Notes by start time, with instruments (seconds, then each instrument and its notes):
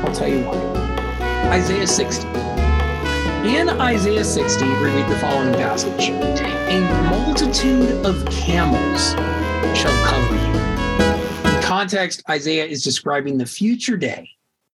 Already playing: upright bass F#1, cuban tres A4
0.06 nylon-string guitar C#3 F#3 A3 C#4 F#4, high bongo, long guiro
0.29 nylon-string guitar A3 C#4 F#4, cuban tres C#5, high bongo
0.51 nylon-string guitar C#3 F#3 A3 C#4 F#4, high bongo, short guiro
0.74 upright bass B1, nylon-string guitar A3 C#4 F#4, cuban tres A4, trumpet A4, short guiro
0.97 muted nylon-string guitar stroke, high bongo, long guiro
1.20 nylon-string guitar A3 B3 F#4, cuban tres F#4, trumpet B4, high bongo
1.43 upright bass E2, nylon-string guitar B2 D#3 A3 B3 F#4, trumpet A4, high bongo, low bongo, short guiro
1.66 cuban tres E4, high bongo, short guiro
1.88 nylon-string guitar B2 E3 G#3 B3 F#4, cuban tres E4, high bongo, long guiro
2.11 nylon-string guitar G#3 B3 F#4, high bongo
2.34 nylon-string guitar B2 E3 G#3 B3 F#4, cuban tres G#4, high bongo, short guiro
2.57 upright bass D2, nylon-string guitar G#3 B3 F#4, cuban tres F4, trumpet A4, short guiro
2.80 muted nylon-string guitar stroke, high bongo, long guiro
3.02 nylon-string guitar A3 D4 E4, cuban tres A4, trumpet B4, high bongo
3.25 upright bass E2, nylon-string guitar D3 A3 D4 E4, trumpet A4, high bongo, low bongo, short guiro
3.48 cuban tres B4, high bongo, short guiro
3.71 nylon-string guitar B2 E3 G#3 B3 E4, high bongo, long guiro
3.93 nylon-string guitar G#3 B3 E4, cuban tres E5, high bongo
4.16 nylon-string guitar B2 E3 G#3 B3 E4, high bongo, short guiro
4.39 upright bass G#2, nylon-string guitar G#3 B3 E4, cuban tres B4, trumpet B4, short guiro
4.62 muted nylon-string guitar stroke, high bongo, long guiro
4.85 nylon-string guitar G#3 B3 E4, cuban tres G#4, trumpet C#5, high bongo
5.07 upright bass F#2, nylon-string guitar B2 E3 G#3 B3 E4, trumpet B4, high bongo, low bongo, short guiro
5.30 cuban tres C#4, high bongo, short guiro
5.53 nylon-string guitar C#3 F#3 A3 C#4 F#4, cuban tres C#4, high bongo, long guiro
5.75 nylon-string guitar A3 C#4 F#4, high bongo
5.98 nylon-string guitar C#3 F#3 A3 C#4 F#4, cuban tres F#4, high bongo, short guiro
6.21 upright bass B1, nylon-string guitar A3 C#4 F#4, cuban tres D4, short guiro
6.35 trumpet C#5
6.44 trumpet D5, muted nylon-string guitar stroke, high bongo, long guiro
6.67 nylon-string guitar B3 D4 F#4, cuban tres F#4, high bongo
6.80 trumpet C#5
6.90 upright bass F#1, nylon-string guitar B2 F#3 B3 D4 F#4, trumpet B4, high bongo, low bongo, short guiro
7.03 trumpet F#4
7.13 cuban tres G#4, high bongo, short guiro
7.35 nylon-string guitar F#3 G#3 C#4 G#4, high bongo, long guiro
7.58 nylon-string guitar G#3 C#4 G#4, cuban tres C#5, high bongo
7.81 nylon-string guitar F#3 G#3 C#4 G#4, high bongo, short guiro
8.03 upright bass D2, nylon-string guitar G#3 C#4 G#4, cuban tres A4, short guiro
8.26 muted nylon-string guitar stroke, high bongo, long guiro
8.49 nylon-string guitar A3 D4 E4, cuban tres F#4, high bongo
8.71 upright bass E2, nylon-string guitar D3 F#3 A3 D4 E4, trumpet C#5, high bongo, low bongo, short guiro
8.95 cuban tres E4, trumpet A#4, high bongo, short guiro
9.17 nylon-string guitar B2 E3 G#3 B3 E4, cuban tres E4, trumpet B4, high bongo, long guiro
9.40 nylon-string guitar G#3 B3 E4, trumpet C5, high bongo
9.63 nylon-string guitar B2 E3 G#3 B3 E4, cuban tres G#4, trumpet C#5, high bongo, short guiro
9.85 upright bass A1, nylon-string guitar G#3 B3 E4, cuban tres E4, trumpet D5, short guiro
10.08 trumpet C#5, muted nylon-string guitar stroke, high bongo, long guiro
10.31 nylon-string guitar B3 C#4 E4, trumpet E4, cuban tres A4, high bongo
10.53 upright bass E1, nylon-string guitar E3 B3 C#4 E4, trumpet A4, high bongo, low bongo, short guiro
10.77 cuban tres B4, trumpet C#5, high bongo, short guiro
10.98 upright bass E2, nylon-string guitar G#3 B3 E4, cuban tres E4 G#4 B4, trumpet B4, low bongo, long guiro
11.44 upright bass E2, nylon-string guitar G#3 B3 E4, cuban tres E4 G#4 B4, trumpet B4, low bongo, long guiro